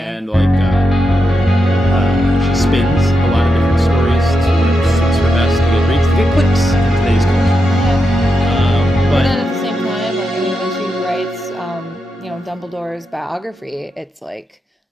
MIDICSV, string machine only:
0, 0, Header, 1, 2, 480
1, 0, Start_track
1, 0, Tempo, 750000
1, 219, Time_signature, 4, 2, 24, 8
1, 8966, End_track
2, 0, Start_track
2, 0, Title_t, "String machine"
2, 0, Program_c, 0, 50
2, 213, Note_on_c, 0, 58, 79
2, 214, Note_on_c, 0, 68, 73
2, 215, Note_on_c, 0, 77, 70
2, 215, Note_on_c, 0, 78, 84
2, 2117, Note_off_c, 0, 58, 0
2, 2118, Note_off_c, 0, 77, 0
2, 2118, Note_off_c, 0, 78, 0
2, 2137, Note_on_c, 0, 76, 91
2, 2139, Note_on_c, 0, 58, 80
2, 2139, Note_on_c, 0, 73, 72
2, 4039, Note_off_c, 0, 76, 0
2, 4040, Note_off_c, 0, 73, 0
2, 4056, Note_on_c, 0, 77, 67
2, 4059, Note_on_c, 0, 78, 84
2, 5951, Note_off_c, 0, 68, 0
2, 5958, Note_off_c, 0, 77, 0
2, 5960, Note_off_c, 0, 78, 0
2, 5977, Note_on_c, 0, 77, 85
2, 5981, Note_on_c, 0, 73, 76
2, 5986, Note_on_c, 0, 66, 71
2, 7874, Note_off_c, 0, 58, 0
2, 7879, Note_off_c, 0, 77, 0
2, 7881, Note_off_c, 0, 73, 0
2, 7884, Note_off_c, 0, 66, 0
2, 8966, End_track
0, 0, End_of_file